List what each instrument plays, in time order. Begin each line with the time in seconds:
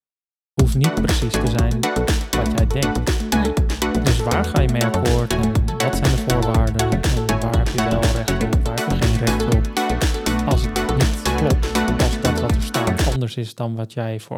0.59 analog synth bass B1, synth arpeggio sound A3, kick, closed hi-hat
0.72 closed hi-hat
0.84 synth pluck A3 D4 F#4 B4 F#5, synth arpeggio sound F#4, closed hi-hat
0.97 analog synth bass F#1, synth arpeggio sound A3, closed hi-hat
1.09 kick, snare, closed hi-hat
1.22 synth arpeggio sound A4, closed hi-hat
1.34 analog synth bass A1, synth arpeggio sound A3, synth pluck A3 D4 F#4 B4 G#5, closed hi-hat
1.47 closed hi-hat
1.59 analog synth bass B1, synth arpeggio sound F#4, kick, closed hi-hat
1.71 synth arpeggio sound A3, closed hi-hat
1.83 synth pluck A3 D4 F#4 B4 F#5, closed hi-hat
1.96 analog synth bass B1, synth arpeggio sound A4, closed hi-hat
2.08 synth arpeggio sound A3, kick, snare, closed hi-hat
2.21 closed hi-hat
2.33 analog synth bass B1, synth pluck A3 D4 F#4 B4 F#5, synth arpeggio sound F#4, closed hi-hat
2.46 synth arpeggio sound A3, closed hi-hat
2.58 analog synth bass F#1, kick, closed hi-hat
2.70 synth arpeggio sound A4, closed hi-hat
2.82 synth arpeggio sound A3, synth pluck A3 D4 F#4 B4 F#5, closed hi-hat
2.95 analog synth bass B1, closed hi-hat
3.07 synth arpeggio sound F#4, kick, snare, closed hi-hat
3.20 synth arpeggio sound A3, closed hi-hat
3.32 analog synth bass C#2, synth pluck A3 D4 F#4 B4 G#5, closed hi-hat
3.45 synth arpeggio sound A4, closed hi-hat
3.57 analog synth bass B1, synth arpeggio sound A3, kick, closed hi-hat
3.70 snare, closed hi-hat
3.82 synth pluck A3 D4 F#4 B4 F#5, synth arpeggio sound F#4, closed hi-hat
3.95 analog synth bass B1, synth arpeggio sound A3, closed hi-hat
4.07 kick, snare, closed hi-hat
4.19 synth arpeggio sound A4, closed hi-hat
4.31 analog synth bass E2, synth pluck A3 D4 F#4 B4 F#5, synth arpeggio sound A3, closed hi-hat
4.44 closed hi-hat
4.56 analog synth bass F#1, synth arpeggio sound F#4, kick, closed hi-hat
4.69 synth arpeggio sound A3, closed hi-hat
4.81 synth pluck A3 E4 F#4 C#5 F#5, closed hi-hat
4.94 analog synth bass F#2, synth arpeggio sound A4, closed hi-hat
5.06 synth arpeggio sound A3, kick, snare, closed hi-hat
5.19 closed hi-hat
5.30 analog synth bass E1, synth pluck A3 E4 F#4 C#5 G#5, synth arpeggio sound F#4, closed hi-hat
5.43 synth arpeggio sound A3, closed hi-hat
5.55 analog synth bass F#1, kick, closed hi-hat
5.68 synth arpeggio sound A4, closed hi-hat
5.80 synth pluck A3 E4 F#4 C#5 F#5, synth arpeggio sound A3, closed hi-hat
5.93 analog synth bass F#1, closed hi-hat
6.05 synth arpeggio sound F#4, kick, snare, closed hi-hat
6.18 synth arpeggio sound A3, closed hi-hat
6.30 analog synth bass F#1, synth pluck A3 E4 F#4 C#5 F#5, closed hi-hat
6.42 synth arpeggio sound A4, closed hi-hat
6.54 analog synth bass C#2, synth arpeggio sound A3, kick, closed hi-hat
6.67 closed hi-hat
6.79 synth pluck A3 E4 F#4 C#5 F#5, synth arpeggio sound F#4, closed hi-hat
6.92 analog synth bass F#1, synth arpeggio sound A3, closed hi-hat
7.04 kick, snare, closed hi-hat
7.17 synth arpeggio sound A4, closed hi-hat
7.29 analog synth bass G#1, synth pluck A3 E4 F#4 C#5 G#5, synth arpeggio sound A3, closed hi-hat
7.42 closed hi-hat
7.54 analog synth bass F#1, synth arpeggio sound F#4, kick, closed hi-hat
7.66 synth arpeggio sound A3, snare, closed hi-hat
7.78 synth pluck A3 E4 F#4 C#5 F#5, closed hi-hat
7.91 analog synth bass F#1, synth arpeggio sound E4, closed hi-hat
8.03 synth arpeggio sound C#5, kick, snare, closed hi-hat
8.16 closed hi-hat
8.28 analog synth bass F#1, synth pluck A3 E4 F#4 C#5 F#5, synth arpeggio sound C#4, closed hi-hat
8.41 synth arpeggio sound A3, closed hi-hat
8.53 analog synth bass B1, ambient pad A3 B3 D4, kick, closed hi-hat
8.66 synth arpeggio sound A4, closed hi-hat
8.77 synth pluck A3 D4 F#4 B4 F#5, synth arpeggio sound A3, open hi-hat
8.90 analog synth bass F#1, closed hi-hat
9.02 synth arpeggio sound F#4, kick, snare, closed hi-hat
9.15 synth arpeggio sound A3, closed hi-hat
9.27 analog synth bass A1, synth pluck A3 D4 F#4 B4 G#5, open hi-hat
9.40 synth arpeggio sound A4, closed hi-hat
9.52 analog synth bass B1, synth arpeggio sound A3, kick, closed hi-hat
9.65 closed hi-hat
9.77 synth pluck A3 D4 F#4 B4 F#5, synth arpeggio sound F#4, open hi-hat
9.89 analog synth bass B1, synth arpeggio sound A3, closed hi-hat
10.02 kick, snare, closed hi-hat
10.14 synth arpeggio sound A4, closed hi-hat
10.26 analog synth bass B1, synth arpeggio sound A3, synth pluck A3 D4 F#4 B4 F#5, open hi-hat
10.39 closed hi-hat
10.51 analog synth bass F#1, synth arpeggio sound F#4, kick, closed hi-hat
10.64 synth arpeggio sound A3, closed hi-hat
10.76 synth pluck A3 D4 F#4 B4 F#5, open hi-hat
10.89 analog synth bass B1, synth arpeggio sound A4, closed hi-hat
11.01 synth arpeggio sound A3, kick, snare, closed hi-hat
11.14 closed hi-hat
11.25 analog synth bass C#2, synth pluck A3 D4 F#4 B4 G#5, synth arpeggio sound F#4, open hi-hat
11.38 synth arpeggio sound A3, closed hi-hat
11.50 analog synth bass B1, kick, closed hi-hat
11.63 synth arpeggio sound A4, snare, closed hi-hat
11.75 synth pluck A3 D4 F#4 B4 F#5, synth arpeggio sound A3, open hi-hat
11.88 analog synth bass B1, closed hi-hat
12.00 synth arpeggio sound F#4, kick, snare, closed hi-hat
12.13 synth arpeggio sound A3, closed hi-hat
12.25 analog synth bass E2, synth pluck A3 D4 F#4 B4 F#5, open hi-hat
12.37 synth arpeggio sound A4, closed hi-hat
12.49 analog synth bass F#1, ambient pad F#3 C#4 E4 G#4 A4, synth arpeggio sound A3, kick, closed hi-hat
12.62 closed hi-hat
12.74 synth pluck A3 E4 F#4 C#5 F#5, synth arpeggio sound F#4, open hi-hat
12.87 analog synth bass F#2, synth arpeggio sound A3, closed hi-hat
12.99 kick, snare, closed hi-hat
13.12 synth arpeggio sound A4, closed hi-hat